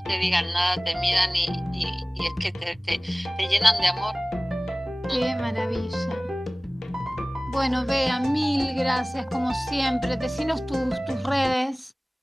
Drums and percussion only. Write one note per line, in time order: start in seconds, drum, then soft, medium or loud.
0.06 high bongo medium
0.06 low bongo medium
0.06 high conga soft
0.23 high bongo soft
0.23 high conga medium
0.41 high bongo medium
0.41 high conga soft
0.59 high bongo soft
0.59 high conga soft
0.77 high bongo medium
0.77 high conga loud
0.94 high conga soft
1.12 high bongo medium
1.12 high conga soft
1.30 high bongo soft
1.30 high conga soft
1.47 high bongo medium
1.47 low bongo medium
1.47 high conga medium
1.66 high bongo soft
1.66 high conga medium
1.84 high bongo medium
1.84 high conga soft
2.02 high bongo soft
2.02 high conga soft
2.19 high bongo medium
2.19 high conga medium
2.37 high bongo soft
2.37 high conga loud
2.55 high bongo medium
2.55 high conga soft
2.55 low conga medium
2.72 high conga soft
2.72 low conga medium
2.90 high bongo medium
2.90 low bongo medium
2.90 high conga soft
3.08 high bongo soft
3.08 high conga medium
3.25 high bongo medium
3.43 high bongo soft
3.43 high conga soft
3.61 high bongo medium
3.61 high conga loud
3.79 high conga soft
3.97 high bongo medium
3.97 high conga soft
4.14 high bongo soft
4.14 high conga soft
4.32 high bongo medium
4.32 low bongo medium
4.32 high conga medium
4.50 high bongo soft
4.50 high conga medium
4.68 high bongo medium
4.86 high bongo soft
4.86 high conga soft
5.04 high bongo medium
5.04 high conga medium
5.21 high bongo soft
5.21 high conga loud
5.39 high bongo medium
5.39 high conga soft
5.39 low conga medium
5.58 high conga soft
5.75 high bongo medium
5.75 low bongo medium
5.75 high conga soft
5.93 high bongo soft
5.93 high conga medium
6.11 high bongo medium
6.29 high bongo soft
6.29 high conga soft
6.46 high bongo medium
6.46 high conga medium
6.64 high conga medium
6.82 high bongo medium
6.88 high conga medium
7.00 high bongo soft
7.00 low conga medium
7.12 low conga loud
7.18 high bongo medium
7.18 low bongo medium
7.36 high bongo soft
7.47 low conga medium
7.53 high bongo medium
7.53 high conga soft
7.53 maracas medium
7.71 high bongo soft
7.71 high conga soft
7.71 maracas soft
7.89 high bongo medium
7.89 high conga medium
7.89 maracas medium
8.06 high bongo soft
8.06 high conga loud
8.06 maracas soft
8.24 high bongo medium
8.24 high conga soft
8.24 low conga medium
8.24 maracas medium
8.42 high conga soft
8.42 maracas soft
8.60 high bongo medium
8.60 low bongo medium
8.60 high conga soft
8.60 maracas medium
8.78 high bongo soft
8.78 high conga medium
8.78 maracas soft
8.96 high bongo medium
8.96 high conga soft
8.96 maracas medium
9.13 high bongo soft
9.13 high conga soft
9.13 maracas soft
9.31 high bongo medium
9.31 high conga loud
9.31 maracas medium
9.49 high conga soft
9.49 maracas soft
9.67 high bongo medium
9.67 high conga soft
9.67 maracas medium
9.85 high bongo soft
9.85 high conga soft
9.85 maracas soft
10.03 high bongo medium
10.03 low bongo medium
10.03 high conga medium
10.03 maracas medium
10.20 high bongo soft
10.20 high conga medium
10.20 maracas soft
10.38 high bongo medium
10.38 high conga soft
10.38 maracas medium
10.56 high bongo soft
10.56 high conga soft
10.56 maracas soft
10.74 high bongo medium
10.74 high conga medium
10.74 maracas medium
10.91 high bongo soft
10.91 high conga loud
10.91 maracas soft
11.09 high bongo medium
11.09 high conga soft
11.09 low conga medium
11.09 maracas medium
11.27 high conga soft
11.27 low conga medium
11.27 maracas soft
11.44 high bongo medium
11.44 low bongo medium
11.44 high conga soft
11.44 maracas medium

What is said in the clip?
te digan nada, te miran y, es que te, te, llenan de amor. Qué maravilla. Bueno, Bea, mil gracias, como siempre. Decinos tus, tus redes,